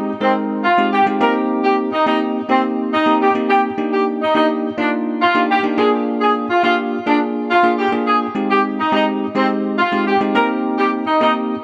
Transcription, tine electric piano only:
Already playing: G#3 C4 D#4 G4
0.21 G#3 C4 D#4 A#4
0.78 G#3 C4 D#4 G4
1.06 G#3 C4 D#4 G4
1.21 A#3 C4 D#4 G4
2.06 A#3 C4 D#4 G4
2.49 A#3 C4 D#4 G4
3.06 A#3 C4 D#4 G4
3.35 A#3 C4 D#4 G4
3.78 A#3 D4 D#4 G4
4.35 A#3 D4 D#4 G4
4.78 A#3 D4 D#4 F4
5.35 A#3 D4 D#4 G4
5.63 A#3 D4 D#4 G4
5.78 A#3 D4 F4 G#4
6.63 A#3 D4 F4 G4
7.06 A#3 D4 F4 G#4
7.63 A#3 D4 F4 G#4
7.92 A#3 D4 F4 G#4
8.35 G#3 C4 D#4 G4
8.92 G#3 C4 D#4 G4
9.35 G#3 C4 D#4 G4
9.92 G#3 C4 D#4 G4
10.21 G#3 C4 D#4 G4
10.35 A#3 C4 D#4 G4
11.21 A#3 C4 D#4 G4

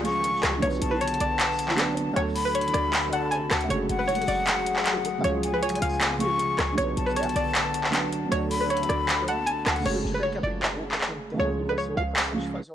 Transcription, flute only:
0.05 C#6
0.81 A5
2.35 B5
3.12 A5
3.52 F#5
3.90 F#5
5.43 G#5
6.20 C#6
6.97 A5
8.51 B5
9.28 A5
9.67 F#5

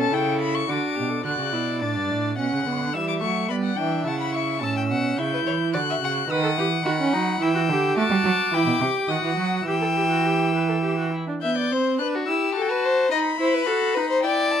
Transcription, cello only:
Already playing: B2
0.12 C#3
0.69 D3
0.97 B2
1.24 D3
1.39 C#3
1.53 B2
1.81 A2
1.96 G2
2.11 A2
2.38 B2
2.53 C#3
2.66 D3
2.95 E3
3.24 F#3
3.51 G3
3.79 E3
4.07 C#3
4.63 A2
4.91 B2
5.19 C#3
5.46 E3
5.75 D3
6.02 C#3
6.30 D#3
6.57 E3
6.85 D#3
7.14 F#3
7.41 E3
7.69 D3
7.96 A3
8.10 G3
8.24 F#3
8.52 E3
8.66 B2
8.80 C3
9.08 D#3
9.23 E3
9.37 F#3
9.67 E3

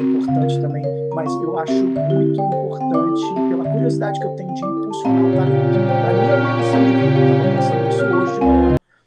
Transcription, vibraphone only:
0.00 F#4
0.28 C4
0.42 F4
0.84 A#4
1.12 C4
1.26 F4
1.40 A#4
1.54 F#4
1.68 G4
1.96 C4
2.10 E4
2.52 A4
2.80 C4
2.94 E4
3.08 A4
3.22 G4
3.36 G4
3.64 C4
3.78 E4
4.21 A4
4.49 C4
4.63 E4
4.77 A4
4.91 G4
5.05 G4
5.19 G4
5.32 F4
5.47 C4
5.60 F4
6.03 A#4
6.17 G4
6.31 C4
6.45 F4
6.59 A#4
6.73 G4
6.87 G4
7.01 F4
7.15 C4
7.29 F4
7.71 A#4
7.85 G4
7.99 C4
8.13 F4
8.27 A#4
8.41 F4
8.55 F4
8.69 D#4

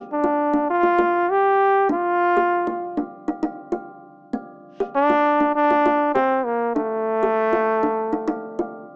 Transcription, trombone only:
0.13 D4
0.70 F4
1.31 G4
1.91 F4
4.95 D4
5.56 D4
6.14 C4
6.45 A#3
6.75 A3

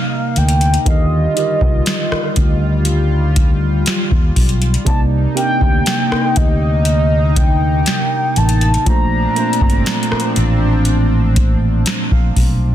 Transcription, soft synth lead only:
Already playing: F5
0.38 G5
0.88 D#5
4.87 A5
5.36 G5
6.37 D#5
7.37 G5
8.37 A5
8.88 A#5

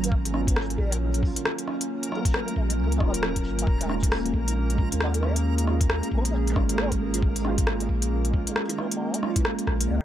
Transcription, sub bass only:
Already playing: G#1
0.78 A#1
2.56 A#1
2.79 C#2
3.01 D#1
3.45 G#1
3.67 D#1
4.34 A#1
4.93 D#2
6.11 A#1
6.56 G#1
7.89 A#1
9.67 A#1
9.90 C#2

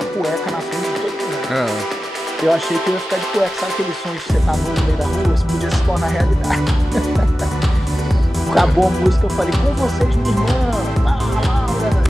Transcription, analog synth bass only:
4.30 E2
4.54 E2
4.65 E2
4.77 E2
5.01 E2
5.25 E2
5.49 E2
5.61 E2
5.73 E2
5.96 E2
6.20 D2
6.44 D2
6.56 D2
6.68 D2
6.92 D2
7.15 D2
7.39 D2
7.51 D2
7.63 D2
7.87 D2
8.11 E2
8.34 E2
8.46 E2
8.58 E2
8.82 E2
9.06 E2
9.30 E2
9.42 E2
9.54 E2
9.77 E2
10.01 A1
10.25 A1
10.37 A1
10.49 A1
10.73 A1
10.96 A1
11.20 A1
11.32 A1
11.44 A2
11.68 A1
11.92 E2

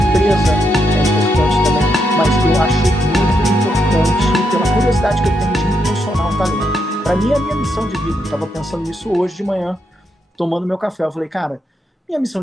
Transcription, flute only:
Already playing: G#5
1.06 G#5
1.36 A#5
1.82 B5
2.26 F#5
2.55 G#5
3.14 A#5
3.43 G#5
3.67 B5
3.73 A#5
4.19 B5
4.63 F#5
4.93 G#5
5.55 A#5
5.84 B5
6.14 C#6
6.60 D#6
7.04 B5
7.34 C#6
7.96 D#6
8.58 A#5
8.79 A#5
8.87 G#5
9.45 F#5
9.75 G#5

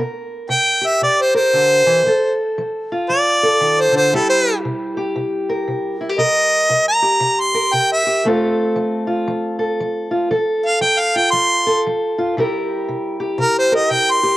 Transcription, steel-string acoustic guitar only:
Already playing: C3
0.00 A#4
0.49 C3
0.81 G4
1.02 C3
1.35 A#4
1.53 D3
1.86 E3
2.06 F3 A4
2.58 F3
2.92 F4
3.09 F3
3.43 A4
3.61 D#3
3.92 D3
4.13 C3 G3 E4 G4
4.65 C3
4.97 G4
5.16 C3
5.49 A#4
5.68 C3
6.01 E4
6.09 G4
6.18 C3 A#4
6.70 C3
7.02 G4
7.20 C3
7.54 A#4
7.73 C3
8.07 G4
8.25 F3 A3 C4 F4 A4
8.76 F3
9.07 F4
9.28 F3
9.59 A4
9.80 F3
10.11 F4
10.31 F3 A4
10.81 F3
11.16 F4
11.33 F3
11.67 A4
11.87 F3
12.18 F4
12.37 C3 G3 E4 G4 A#4
12.88 C3
13.20 G4
13.38 C3
13.72 A#4
13.90 C3
14.23 G4

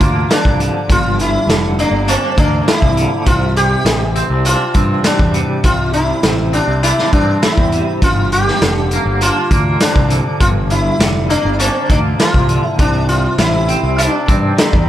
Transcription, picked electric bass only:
0.00 D2
0.45 C2
0.89 G1
1.47 F1
1.91 G1
2.37 D2
2.82 C2
3.27 C2
3.85 A1
4.30 C2
4.75 G2
5.19 E2
5.64 C2
6.23 A1
6.68 C2
7.13 G2
7.57 E2
8.02 G1
8.61 F1
9.05 G1
9.51 D2
9.95 C2
10.41 G1
10.99 F1
11.45 G1
11.89 D2
12.34 C2
12.79 C2
13.38 A1
13.83 C2
14.28 G2
14.73 E2

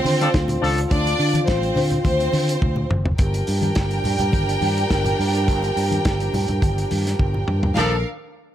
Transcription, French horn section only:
Already playing: D3 C4 F4
3.19 F3 A#3 G4
7.77 D3 A#3 A4

